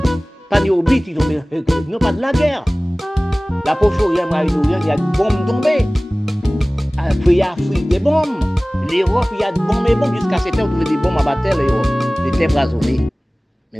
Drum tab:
RD |----------------|x-xxx-xxx-xxx-xx|x-xxx-xxx-xxx-xx|x-xxx-xxx-xxx-xx|
SD |o--o-o-o--o-o-o-|r-r-r-r-rr-r-r-r|r-r-r-r-rr-r-r-r|r-r-r-r-rr-r-r-r|
FT |----------------|----------------|----------------|----------------|
BD |o--o-o-o--o-o-o-|o--oo--oo--oo--o|o--oo--oo--oo--o|o--oo--oo--oo--o|

RD |x-xxx-xxx-xx----|
SD |r-r-r-r-rr-ro-o-|
FT |---------------o|
BD |o--oo--oo--oo---|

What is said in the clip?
Pas de orbite, ils tombent, non, pas de la guerre. La poche il y a des bombes tombées. Après, il y a Afrique des bombes. L'Europe, il y a des bombes et bombes. Jusqu'à cette heure, on trouve des bombes à battre l'Europe. Les terres Mais